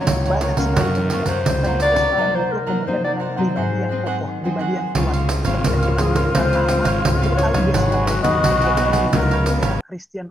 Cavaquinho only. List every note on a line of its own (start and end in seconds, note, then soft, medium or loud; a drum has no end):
0.26 0.41 A#4 soft
0.26 0.42 C#5 soft
0.26 0.41 F#5 soft
0.42 0.58 F4 medium
0.42 0.58 A#4 medium
0.42 0.57 C#5 medium
0.42 0.56 F#5 medium
0.57 0.75 A#4 soft
0.57 0.75 C#5 soft
0.57 0.75 F#5 soft
0.78 1.11 A#4 medium
0.78 1.11 C#5 medium
0.78 1.12 F#5 medium
1.11 1.28 F4 soft
1.11 1.28 A#4 soft
1.11 1.28 C#5 medium
1.11 1.29 F#5 medium
1.29 1.38 F4 medium
1.29 1.38 A#4 medium
1.29 1.38 C#5 medium
1.29 1.39 F#5 medium
1.66 1.81 A#4 soft
1.66 1.81 C#5 soft
1.66 1.81 F#5 soft
1.81 1.97 F4 medium
1.81 1.98 A#4 medium
1.81 1.98 C#5 medium
1.81 1.97 F#5 medium
1.98 2.16 A#4 soft
1.98 2.15 C#5 soft
1.98 2.15 F#5 soft
2.17 2.33 D#4 medium
2.17 2.33 A#4 medium
2.17 2.34 C5 medium
2.17 2.34 F#5 medium
2.35 2.66 A#4 soft
2.35 2.66 C5 soft
2.35 2.66 F#5 soft
2.66 2.77 D#4 medium
2.66 2.77 A#4 medium
2.66 2.77 C5 medium
2.66 2.77 F#5 medium
3.04 3.19 A#4 soft
3.04 3.20 C5 soft
3.04 3.20 F#5 soft
3.20 3.36 D#4 medium
3.20 3.36 A#4 medium
3.20 3.36 C5 medium
3.20 3.35 F#5 medium
3.36 3.55 A#4 soft
3.36 3.54 C5 soft
3.36 3.53 F#5 soft
3.56 3.88 F#4 medium
3.56 3.89 G#4 medium
3.56 3.90 C5 medium
3.56 3.90 F#5 medium
3.89 4.05 F#4 soft
3.89 4.05 G#4 soft
3.89 4.05 C5 soft
3.89 4.06 F#5 medium
4.06 4.16 F#4 medium
4.06 4.16 G#4 medium
4.06 4.16 C5 medium
4.06 4.17 F#5 medium
4.44 4.59 G#4 soft
4.44 4.59 C5 soft
4.44 4.59 F#5 soft
4.59 4.76 F#4 medium
4.59 4.76 G#4 medium
4.59 4.76 C5 medium
4.59 4.75 F#5 medium
4.76 4.94 G#4 soft
4.76 4.93 C5 soft
4.76 4.93 F#5 soft
4.95 5.11 F4 soft
4.95 5.11 C5 soft
4.95 5.12 C#5 soft
4.95 5.12 F5 medium
5.13 5.28 C5 soft
5.13 5.29 C#5 medium
5.13 5.29 F5 medium
5.29 muted cavaquinho stroke soft
5.45 5.63 C5 soft
5.45 5.63 C#5 medium
5.45 5.62 F5 medium
5.65 5.81 F4 medium
5.65 5.82 C5 medium
5.65 5.82 C#5 soft
5.65 5.81 F5 medium
5.82 6.16 C5 medium
5.82 6.15 C#5 medium
5.82 6.14 F5 medium
6.15 6.33 C5 soft
6.15 6.33 C#5 medium
6.15 6.32 F5 medium
6.35 6.51 F4 soft
6.35 6.51 C5 soft
6.35 6.51 C#5 soft
6.35 6.52 F5 medium
6.54 6.85 C5 medium
6.54 6.83 F5 medium
6.84 7.20 C5 medium
6.84 7.20 C#5 medium
6.84 7.19 F5 medium
7.22 7.37 C5 medium
7.22 7.38 C#5 medium
7.22 7.38 F5 medium
7.38 7.54 F4 soft
7.38 7.55 C5 medium
7.38 7.54 C#5 medium
7.38 7.53 F5 medium
7.54 7.72 C5 medium
7.54 7.72 C#5 medium
7.54 7.71 F5 medium
7.73 7.90 D#4 medium
7.73 7.90 G#4 soft
7.73 7.90 B4 medium
7.73 7.91 F#5 medium
7.92 8.07 G#4 medium
7.92 8.07 B4 medium
7.92 8.07 F#5 medium
8.08 muted cavaquinho stroke soft
8.23 8.42 G#4 medium
8.23 8.41 B4 medium
8.23 8.41 F#5 medium
8.43 8.59 D#4 soft
8.43 8.60 G#4 medium
8.43 8.60 B4 soft
8.43 8.60 F#5 medium
8.61 8.93 G#4 medium
8.61 8.93 B4 medium
8.61 8.91 F#5 medium
8.93 9.11 G#4 medium
8.93 9.11 B4 medium
8.93 9.10 F#5 medium
9.12 9.29 F4 soft
9.12 9.29 B4 soft
9.12 9.30 C#5 soft
9.12 9.30 F5 soft
9.31 9.64 B4 medium
9.31 9.63 C#5 medium
9.31 9.62 F5 medium
9.63 9.81 B4 medium
9.63 9.81 C#5 medium
9.63 9.81 F5 medium